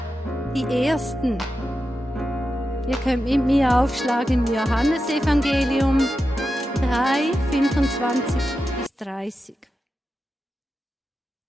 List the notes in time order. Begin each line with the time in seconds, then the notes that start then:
Already playing: D#2 G#3 A#3 C#4 F4 G#4 A#4 D#5
0.25 G#3 C4 C#4 F4
0.45 A#1 A#4 F5
0.62 G#3 C4 C#4
0.66 F4
1.41 clap
1.58 G#3 C4 C#4 F4
2.15 G#3 C4 C#4 F4
2.94 clap
3.31 G#3 C4 C#4 F4
3.68 G#3 A#3 C#4 D#4 G#4 A#4 C#5 D#5 G#5, kick, closed hi-hat, riser
3.72 F4
3.89 closed hi-hat
3.99 D#4 G#4 A#4 C#5 A#5
4.08 D#4 G#4 A#4 C#5 G#5, closed hi-hat
4.27 D#4 G#4 A#4 C#5 G#5, kick, closed hi-hat
4.47 D#4 G#4 A#4 C#5 A#5, closed hi-hat
4.57 D#4 G#4 A#4 C#5 G#5
4.64 G#3 A#3 C#4 D#4 G#4 A#4 C#5 F#5, kick, closed hi-hat
4.68 F4
4.76 D#4 G#4 A#4 C#5 C6
4.85 closed hi-hat
4.95 D#4 G#4 A#4 C#5 A#5
5.04 closed hi-hat
5.07 closed hi-hat
5.10 D#4 G#4 A#4 C#5 C6, closed hi-hat
5.21 G#3 A#3 C#4 D#4 G#4 A#4 C#5 G#5, kick, closed hi-hat
5.25 F4
5.42 F5, closed hi-hat
5.52 D#4 G#4 A#4 C#5 G#5 A#5, kick
5.61 D#4 G#4 A#4 C#5 G#5, closed hi-hat
5.80 D#4 G#4 A#4 C#5 G#5, kick, closed hi-hat
5.99 D#4 G#4 A#4 C#5 F5 A#5, closed hi-hat
6.09 D#4 G#4 A#4 C#5 G#5
6.18 F#5, kick, closed hi-hat
6.29 D#4 G#4 A#4 C#5 C6
6.37 G#3 C4 C#4 F4 G#5, closed hi-hat
6.48 F4 G#4 A#4 C#5 A#5
6.57 A#3 F4 C#6, closed hi-hat
6.60 closed hi-hat
6.63 F4 G#4 A#4 C#5 C6, closed hi-hat
6.74 G#3 C4 C#4 F4 G#4 A#4 C#5 G#5, kick, closed hi-hat
6.78 F4
6.95 closed hi-hat
7.05 F4 G#4 A#4 C#5 A#5
7.14 F4 G#4 A#4 C#5 G#5, closed hi-hat
7.33 F4 G#4 A#4 C#5 G#5, kick, closed hi-hat
7.52 F4 G#4 A#4 C#5 A#5, closed hi-hat
7.62 F4 G#4 A#4 C#5 G#5
7.69 G#3 C4 C#4 F4 A#4 C#5 F5, kick, closed hi-hat
7.73 F4
7.81 F4 G#4 A#4 C#5 C6
7.90 closed hi-hat
8.01 F4 G#4 A#4 C#5 A#5
8.10 closed hi-hat
8.13 closed hi-hat
8.16 F4 G#4 A#4 C#5 C6, closed hi-hat
8.27 G#3 C4 C#4 F4 G#4 A#4 C#5 G#5, kick, closed hi-hat
8.31 F4
8.39 A#4
8.48 closed hi-hat
8.58 F4 G#4 A#4 C#5 A#5, kick
8.67 F4 G#4 A#4 C#5 G#5, closed hi-hat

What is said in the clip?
die Ersten. Ihr könnt mit mir aufschlagen im Johannesevangelium 3, 25 bis 30.